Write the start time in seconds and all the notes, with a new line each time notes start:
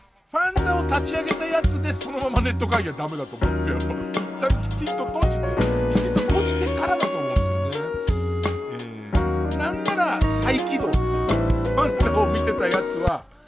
0.56 D#2 C#4 D#4 F4 F#4 A#4, kick, closed hi-hat
0.94 closed hi-hat
1.15 muted fingered electric bass stroke
1.28 cross-stick, closed hi-hat
1.51 cross-stick
1.64 F#2, kick, closed hi-hat
2.01 closed hi-hat
2.21 muted fingered electric bass stroke, closed hi-hat
2.36 F2, kick, closed hi-hat
2.72 cross-stick, closed hi-hat
3.08 open hi-hat
3.41 D#2 F#3 C#4 D#4 F4 A#4, kick, closed hi-hat
3.80 closed hi-hat
4.01 muted fingered electric bass stroke
4.14 cross-stick, closed hi-hat
4.50 G#1, kick, closed hi-hat
4.71 closed hi-hat
4.87 G#4 F5, closed hi-hat
5.08 muted fingered electric bass stroke
5.22 A#1 F#4 D#5, kick, closed hi-hat
5.43 F4 C#5
5.57 A#1 G#3 A#3 B3 D4 F4 B4, snare
5.95 snare
6.16 snare
6.28 D#2 C#4 D#4 F4 F#4 A#4, kick, crash
6.66 C#5, closed hi-hat
6.87 muted fingered electric bass stroke
7.00 C#5, cross-stick, closed hi-hat
7.36 F#2, kick, closed hi-hat
7.72 A#4, closed hi-hat
7.94 muted fingered electric bass stroke
8.07 F2 G#4, kick, closed hi-hat
8.43 cross-stick, closed hi-hat
8.79 closed hi-hat
9.13 D#2 F#3 C#4 D#4 F#4 A#4 F5, kick, closed hi-hat
9.45 D4
9.51 D#4, closed hi-hat
9.73 muted fingered electric bass stroke
9.86 cross-stick, closed hi-hat
10.21 G#1 D#4 A#4 C#5, kick, closed hi-hat
10.42 F#4 A#4, closed hi-hat
10.57 F4 G#4, closed hi-hat
10.68 D#4
10.79 C#4 D#4 F#4, muted fingered electric bass stroke
10.87 D#4
10.93 A#1 F#4, kick, closed hi-hat
11.14 D#4
11.28 A1 G3 C4 D4 E4 B4, cross-stick, closed hi-hat
11.50 kick
11.65 B4, closed hi-hat
11.99 D#2 B3 C#4 D#4 F#4 A#4 C#5, kick, closed hi-hat
12.37 closed hi-hat
12.58 A#4, muted fingered electric bass stroke
12.71 cross-stick, closed hi-hat